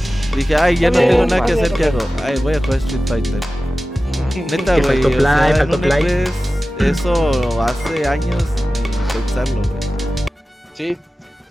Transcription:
Already playing: detuned saw bass F1, ambient pad G#3 C4 F4 C5, sub drop
0.05 closed hi-hat
0.23 closed hi-hat
0.33 cross-stick
0.41 closed hi-hat
0.58 cross-stick, clap, closed hi-hat
0.76 closed hi-hat
0.94 closed hi-hat
1.12 detuned saw bass F1, kick, closed hi-hat
1.29 closed hi-hat
1.47 closed hi-hat
1.65 closed hi-hat
1.75 cross-stick
1.83 closed hi-hat
2.01 clap, closed hi-hat
2.18 cross-stick, closed hi-hat
2.29 cross-stick
2.36 detuned saw bass G#1, closed hi-hat
2.54 closed hi-hat
2.64 cross-stick
2.71 detuned saw bass F1, ambient pad A#4, kick, closed hi-hat
2.89 closed hi-hat
3.07 closed hi-hat
3.25 closed hi-hat
3.43 cross-stick, clap, closed hi-hat
3.78 closed hi-hat
3.96 detuned saw bass C2, kick, closed hi-hat
4.14 closed hi-hat
4.31 closed hi-hat
4.49 closed hi-hat
4.59 cross-stick
4.67 detuned saw bass F1, closed hi-hat
4.84 clap, closed hi-hat
5.02 detuned saw bass F1, cross-stick, closed hi-hat
5.12 cross-stick
5.20 closed hi-hat
5.38 closed hi-hat
5.43 closed hi-hat
5.48 cross-stick, closed hi-hat
5.52 closed hi-hat
5.55 detuned saw bass G1, ambient pad G3 A#3 D4, kick, closed hi-hat
5.73 closed hi-hat
5.91 closed hi-hat
6.01 cross-stick
6.09 closed hi-hat
6.26 cross-stick, clap, closed hi-hat
6.44 closed hi-hat
6.62 closed hi-hat
6.80 detuned saw bass G1, kick, closed hi-hat
6.97 closed hi-hat
7.15 closed hi-hat
7.33 closed hi-hat
7.43 cross-stick
7.51 closed hi-hat
7.68 clap, closed hi-hat
7.86 cross-stick, closed hi-hat
7.97 cross-stick
8.04 detuned saw bass A#1, closed hi-hat
8.22 closed hi-hat
8.32 cross-stick
8.39 detuned saw bass G1, kick, closed hi-hat
8.57 closed hi-hat
8.75 closed hi-hat
8.85 cross-stick
8.93 closed hi-hat
9.10 cross-stick, clap, closed hi-hat
9.28 closed hi-hat
9.46 detuned saw bass G1, closed hi-hat
9.64 kick, closed hi-hat
9.82 closed hi-hat
9.99 closed hi-hat
10.17 detuned saw bass G1, closed hi-hat

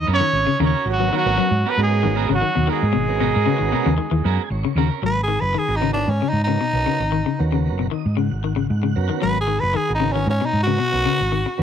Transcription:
0.07 fingered electric bass F#2, clean electric guitar B3 C#4 F#4 A#4
0.13 alto saxophone C#4, trumpet C#5
0.20 clean electric guitar D#3
0.33 fingered electric bass G#1
0.47 clean electric guitar C#3
0.59 fingered electric bass D#2, clean electric guitar C#3 C#4 F#4 A#4, alto saxophone C#4, muted clean electric guitar stroke
0.65 trumpet C#5
0.73 clean electric guitar C#4 F#4 A#4
0.85 fingered electric bass G#1, tonewheel organ F#4 A#4
0.90 alto saxophone F#3, trumpet F#4
1.00 clean electric guitar F#3, tonewheel organ B3 C#4 F#4 A#4
1.12 clean electric guitar D#3 B3 C#4 F#4 A#4, alto saxophone F#3
1.17 trumpet F#4
1.26 fingered electric bass G#1, tonewheel organ B3 C#4 F#4 A#4, clean electric guitar C#4 F#4 A#4
1.38 clean electric guitar F#3
1.51 fingered electric bass G#2
1.66 clean electric guitar B3 C#4 F#4 A#4, alto saxophone B3
1.70 trumpet B4
1.78 fingered electric bass G#2, alto saxophone G#3, tonewheel organ B3 C#4 F#4 A#4
1.83 trumpet G#4
2.03 fingered electric bass G#1, clean electric guitar D#3
2.16 clean electric guitar B3 C#4 F#4 A#4
2.29 fingered electric bass G#1, clean electric guitar C#3, alto saxophone F#3
2.34 trumpet F#4
2.42 clean electric guitar D#3
2.55 fingered electric bass D#2, clean electric guitar B2
2.67 clean electric guitar D#3 B3 C#4 F#4 A#4, trumpet G#4
2.72 alto saxophone G#3
2.83 fingered electric bass G#2
2.93 fingered electric bass G#1, clean electric guitar B2
3.08 tonewheel organ B3 C#4 F#4 A#4
3.20 clean electric guitar B2 B3 C#4 F#4 A#4
3.33 fingered electric bass G#2, clean electric guitar C#4 F#4 A#4
3.46 clean electric guitar C#3, tonewheel organ B3 C#4 F#4 A#4
3.58 fingered electric bass G#1, clean electric guitar D#3
3.72 clean electric guitar B2 B3 C#4 F#4 A#4
3.86 fingered electric bass D#2, clean electric guitar C#3
3.98 clean electric guitar D#3, muted fingered electric bass stroke
4.11 fingered electric bass D#2, clean electric guitar E3
4.24 fingered electric bass F#2, clean electric guitar B3 C#4 F#4 A#4, tonewheel organ G#5
4.50 fingered electric bass G#1, tonewheel organ C#5
4.65 clean electric guitar C#3
4.76 fingered electric bass D#2, clean electric guitar C#3 C#4 F#4 A#4
4.89 clean electric guitar C#4 A#4, muted clean electric guitar stroke
5.02 fingered electric bass G#1, clean electric guitar F#3, tenor saxophone B4
5.23 tenor saxophone G#4
5.28 clean electric guitar D#3
5.40 fingered electric bass F#1, tenor saxophone B4
5.54 clean electric guitar D#3, tenor saxophone G#4
5.68 fingered electric bass G#1, tonewheel organ F#4 A#4
5.76 tonewheel organ B3, tenor saxophone D#4
5.81 clean electric guitar C#3, tonewheel organ C#4 F#4 A#4
5.93 clean electric guitar D#3, tenor saxophone D4
6.08 fingered electric bass G#2, tenor saxophone C#4
6.22 clean electric guitar C#3
6.29 fingered electric bass G#2, tenor saxophone D#4
6.44 tonewheel organ B3 C#4 F#4 A#4, tenor saxophone D#4
6.48 clean electric guitar C#3
6.61 clean electric guitar B2, muted fingered electric bass stroke
6.73 fingered electric bass B1, tonewheel organ B3 C#4 F#4 A#4
6.86 clean electric guitar C#3
7.00 fingered electric bass G#1
7.12 clean electric guitar D#3
7.26 clean electric guitar C#3
7.39 fingered electric bass D#2, tonewheel organ B3 C#4 F#4 A#4
7.52 clean electric guitar C#3
7.67 fingered electric bass F#1
7.79 clean electric guitar B2
7.91 clean electric guitar D#3, tonewheel organ D#5
8.06 fingered electric bass G#2
8.17 clean electric guitar C#3, tonewheel organ F#5
8.31 fingered electric bass G#1
8.44 clean electric guitar D#3
8.56 clean electric guitar C#3
8.70 fingered electric bass G#2, tonewheel organ F#5
8.83 clean electric guitar C#3
8.96 fingered electric bass F#2, tonewheel organ B3 C#4 F#4 A#4
9.09 clean electric guitar D#3
9.22 fingered electric bass G#1, clean electric guitar F#3, tenor saxophone B4
9.41 tenor saxophone G#4
9.47 clean electric guitar D#3
9.60 fingered electric bass F#1, tenor saxophone B4
9.74 clean electric guitar D#3, tenor saxophone G#4
9.88 fingered electric bass G#1, tonewheel organ F#4 A#4
9.95 tenor saxophone D#4
10.00 clean electric guitar C#3, tonewheel organ B3 C#4 F#4 A#4
10.13 clean electric guitar D#3, tenor saxophone C#4
10.27 fingered electric bass G#2, tenor saxophone C#4
10.41 clean electric guitar B2
10.46 tenor saxophone D#4
10.53 fingered electric bass G#2
10.63 clean electric guitar C#3, tonewheel organ B3 C#4 F#4, tenor saxophone F#4
10.67 tonewheel organ A#4
10.79 clean electric guitar B2, muted fingered electric bass stroke
10.92 fingered electric bass B1, tonewheel organ B3 C#4 F#4 A#4
11.05 clean electric guitar C#3
11.21 fingered electric bass G#1
11.32 clean electric guitar D#3
11.46 muted clean electric guitar stroke
11.58 tonewheel organ B3 C#4 F#4 B4

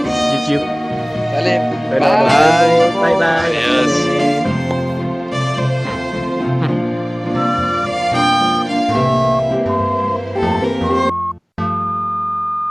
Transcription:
0.04 upright bass D#2, nylon-string guitar D#3 A#3 D#4 F#4, violin section A#3 F#4 D#5, violin D#5
0.60 nylon-string guitar D#3 A#3 D#4 F#4
0.90 upright bass A#1
1.15 upright bass A#1
1.46 nylon-string guitar A#3 D#4 F#4
1.71 nylon-string guitar D#3 A#3 D#4 F#4
2.00 nylon-string guitar A#3 D#4 F#4
2.27 upright bass A#1, nylon-string guitar A#2 F3 A#3 D4 F4, violin section F4 D5, violin F5
2.80 nylon-string guitar F3 A#3 D4 F4, violin D5
3.10 upright bass F2
3.35 upright bass F2, violin D5
3.64 nylon-string guitar A#3 D4 F4
3.90 nylon-string guitar F3 A#3 D4 F4
4.18 nylon-string guitar A#3 D4 F4, violin F5
4.44 upright bass F1, nylon-string guitar F2 C3 F3 A3 C4 F4, violin section A3 C5, violin C5
4.99 nylon-string guitar F3 A3 C4 F4
5.31 upright bass C2, violin D5
5.57 upright bass C2, violin C5
5.85 upright bass D#2, nylon-string guitar F3 A3 C4 F4
6.11 upright bass D2, nylon-string guitar F3 A3 C4 F4
6.40 upright bass C2, nylon-string guitar F3 A3 C4 F4
6.68 upright bass A#1, nylon-string guitar A#2 F3 A#3 D4 F4, violin section A#3 D5
7.25 nylon-string guitar F3 A#3 D4 F4
7.31 violin D5
7.57 upright bass F2
7.83 upright bass F2, violin F5
8.13 nylon-string guitar A#3 D4 F4, violin G5
8.40 nylon-string guitar F3 A#3 D4 F4
8.68 nylon-string guitar A#3 D4 F4, violin F5
8.94 upright bass C2, nylon-string guitar C3 E3 A#3 C4 G4, violin section E4 C5, violin E5
9.50 nylon-string guitar E3 A#3 C4 G4
9.79 upright bass G2
10.05 upright bass G2
10.35 nylon-string guitar A#3 C4 G4, violin A4
10.61 nylon-string guitar E3 A#3 C4 G4, violin A#4
10.89 nylon-string guitar A#3 C4 G4, violin C5

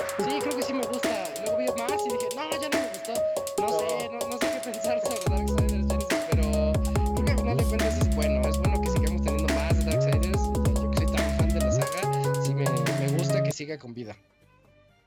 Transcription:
Already playing: downlifter
0.00 grand piano C#5
0.09 closed hi-hat
0.19 grand piano G#4, closed hi-hat
0.30 closed hi-hat
0.40 grand piano B4, closed hi-hat
0.51 closed hi-hat
0.62 grand piano C#5, closed hi-hat
0.83 grand piano C#5, closed hi-hat
0.94 closed hi-hat
1.04 grand piano E5, snare, clap, closed hi-hat
1.15 closed hi-hat
1.25 closed hi-hat
1.36 closed hi-hat
1.46 grand piano D#5, closed hi-hat
1.67 grand piano C#5, closed hi-hat
1.78 closed hi-hat
1.88 grand piano G#4, closed hi-hat
1.99 closed hi-hat
2.09 grand piano B4, closed hi-hat
2.20 closed hi-hat
2.31 closed hi-hat
2.51 grand piano C#5, closed hi-hat
2.63 closed hi-hat
2.73 grand piano E5, snare, clap, closed hi-hat
2.84 closed hi-hat
2.94 closed hi-hat
3.05 closed hi-hat
3.15 grand piano D#5, closed hi-hat
3.37 grand piano C#5, closed hi-hat
3.47 closed hi-hat
3.58 grand piano G#4, closed hi-hat
3.68 closed hi-hat
3.78 grand piano B4, closed hi-hat
3.89 closed hi-hat
4.00 grand piano C#5, closed hi-hat
4.21 grand piano C#5, closed hi-hat
4.32 closed hi-hat
4.42 grand piano E5, snare, clap, closed hi-hat
4.53 closed hi-hat
4.63 closed hi-hat
4.74 closed hi-hat
4.84 grand piano D#5, closed hi-hat
5.05 grand piano C#5, closed hi-hat
5.11 closed hi-hat
5.16 closed hi-hat
5.21 closed hi-hat
5.26 808-style bass C#2, grand piano G#4, kick, closed hi-hat
5.37 closed hi-hat
5.48 grand piano B4, closed hi-hat
5.58 808-style bass C#2, kick, closed hi-hat
5.69 closed hi-hat
5.90 grand piano C#5, closed hi-hat
6.01 closed hi-hat
6.11 grand piano E5, snare, clap, closed hi-hat
6.22 closed hi-hat
6.32 808-style bass C#2, kick, closed hi-hat
6.43 closed hi-hat
6.53 grand piano D#5, closed hi-hat
6.74 808-style bass C#2, grand piano C#5, kick, closed hi-hat
6.85 closed hi-hat
6.95 808-style bass C#2, grand piano G#4, kick, closed hi-hat
7.06 closed hi-hat
7.16 808-style bass C#2, grand piano B4, closed hi-hat
7.27 808-style bass C#2, kick, closed hi-hat
7.38 grand piano C#5, closed hi-hat
7.48 808-style bass C#3
7.59 808-style bass C#2, grand piano C#5, kick, open hi-hat
7.70 closed hi-hat
7.80 grand piano E5, snare, clap, closed hi-hat
7.91 808-style bass E2, closed hi-hat
8.01 808-style bass C#2, kick, closed hi-hat
8.12 closed hi-hat
8.22 grand piano D#5, closed hi-hat
8.44 grand piano C#5, closed hi-hat
8.54 closed hi-hat
8.64 808-style bass C#2, grand piano G#4, kick, closed hi-hat
8.75 closed hi-hat
8.86 808-style bass B1, grand piano B4, closed hi-hat
8.96 808-style bass C#2, kick, closed hi-hat
9.07 closed hi-hat
9.27 grand piano C#5, closed hi-hat
9.39 closed hi-hat
9.49 grand piano E5, snare, clap, closed hi-hat
9.60 closed hi-hat
9.70 808-style bass C#2, kick, closed hi-hat
9.81 closed hi-hat
9.91 808-style bass C#3, grand piano D#5, closed hi-hat
10.13 808-style bass C#2, grand piano C#5, kick, closed hi-hat
10.23 closed hi-hat
10.34 808-style bass C#2, grand piano G#4, kick, closed hi-hat
10.44 closed hi-hat
10.54 808-style bass C#2, grand piano B4, closed hi-hat
10.65 808-style bass C#2, kick, closed hi-hat
10.76 grand piano C#5, closed hi-hat
10.97 808-style bass C#2, grand piano C#5, kick, closed hi-hat
11.08 closed hi-hat
11.18 grand piano E5, snare, clap, closed hi-hat
11.29 closed hi-hat
11.39 808-style bass C#2, kick, closed hi-hat
11.50 closed hi-hat
11.60 grand piano D#5, closed hi-hat
11.71 808-style bass C#3
11.82 grand piano C#5, closed hi-hat
11.87 closed hi-hat
11.92 closed hi-hat
11.97 closed hi-hat
12.02 tine electric piano C#3, grand piano G#4, closed hi-hat
12.13 closed hi-hat
12.24 tine electric piano C#3, grand piano B4, closed hi-hat
12.34 closed hi-hat
12.45 tine electric piano C#3, closed hi-hat
12.66 tine electric piano E3, grand piano C#5, closed hi-hat
12.77 closed hi-hat
12.87 tine electric piano C#3, grand piano E5, snare, clap, closed hi-hat
12.98 closed hi-hat
13.08 tine electric piano C#3, closed hi-hat
13.19 closed hi-hat
13.29 tine electric piano C#3, grand piano D#5, closed hi-hat

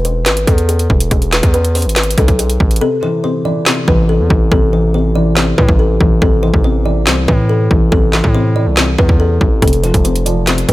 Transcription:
Already playing: 808-style bass E1
0.05 kalimba C5, closed hi-hat
0.26 808-style bass G#1, kalimba B4, snare, clap, closed hi-hat
0.37 closed hi-hat
0.47 808-style bass E2, kalimba A4, kick, closed hi-hat
0.58 closed hi-hat
0.69 kalimba G#4, closed hi-hat
0.79 closed hi-hat
0.90 808-style bass E1, kick
1.00 closed hi-hat
1.11 808-style bass E1, kalimba G#4, kick, closed hi-hat
1.22 closed hi-hat
1.32 kalimba B4, snare, clap, closed hi-hat
1.43 808-style bass E2, kick, closed hi-hat
1.54 kalimba B4, closed hi-hat
1.65 closed hi-hat
1.75 kalimba C5, closed hi-hat, open hi-hat
1.82 808-style bass G#1, closed hi-hat
1.89 closed hi-hat
1.96 kalimba B4, snare, clap, closed hi-hat
2.03 closed hi-hat
2.11 closed hi-hat
2.18 808-style bass B1, kalimba A4, kick, closed hi-hat
2.28 kick, closed hi-hat
2.39 kalimba G#4, closed hi-hat
2.50 closed hi-hat
2.60 808-style bass A1, kick
2.71 closed hi-hat
2.76 closed hi-hat
2.81 felt piano C3, kalimba A4
3.03 felt piano E3, kalimba C5
3.24 felt piano C3, kalimba C5
3.45 felt piano E3, kalimba D5
3.66 felt piano C3, kalimba C5, snare, clap
3.87 808-style bass A1, felt piano E3, kalimba B4, kick
4.09 kalimba A4
4.20 808-style bass E2
4.30 808-style bass A1, felt piano E3, kick
4.52 808-style bass A1, felt piano C3, kalimba A4, kick
4.73 felt piano E3, kalimba C5
4.94 felt piano C3, kalimba C5
5.15 felt piano E3, kalimba D5
5.36 felt piano C3, kalimba C5, snare, clap
5.58 808-style bass A2, felt piano E3, kalimba B4, kick
5.69 808-style bass A1, kick
5.79 kalimba A4
6.00 808-style bass A1, felt piano E3, kick
6.21 808-style bass A1, felt piano C3, kalimba A4, kick
6.43 felt piano E3, kalimba C5
6.54 808-style bass A1, kick
6.64 felt piano C3, kalimba C5
6.85 felt piano E3, kalimba D5
7.07 808-style bass C2, felt piano C3, kalimba C5, snare, clap
7.28 808-style bass A2, felt piano E3, kalimba B4, kick
7.49 kalimba A4
7.71 808-style bass A1, felt piano E3, kick
7.92 808-style bass A1, felt piano C3, kalimba A4, kick
8.13 felt piano E3, kalimba C5, snare, clap
8.24 808-style bass A2, kick
8.35 felt piano C3, kalimba C5
8.56 felt piano E3, kalimba D5
8.67 808-style bass C2
8.77 felt piano C3, kalimba C5, snare, clap
8.98 808-style bass E2, felt piano E3, kalimba B4, kick
9.09 kick
9.20 kalimba A4
9.41 808-style bass A1, felt piano E3, kick
9.62 808-style bass F1, felt piano C3, kalimba A4, kick, closed hi-hat
9.68 closed hi-hat
9.73 closed hi-hat
9.83 felt piano F3, kalimba C5, closed hi-hat
9.94 808-style bass F1, kick, closed hi-hat
10.05 felt piano C3, kalimba C5, closed hi-hat
10.16 closed hi-hat
10.26 felt piano F3, kalimba D5, closed hi-hat
10.47 felt piano C3, kalimba C5, snare, clap, closed hi-hat
10.58 closed hi-hat
10.68 808-style bass F1, felt piano F3, kalimba B4, kick, closed hi-hat

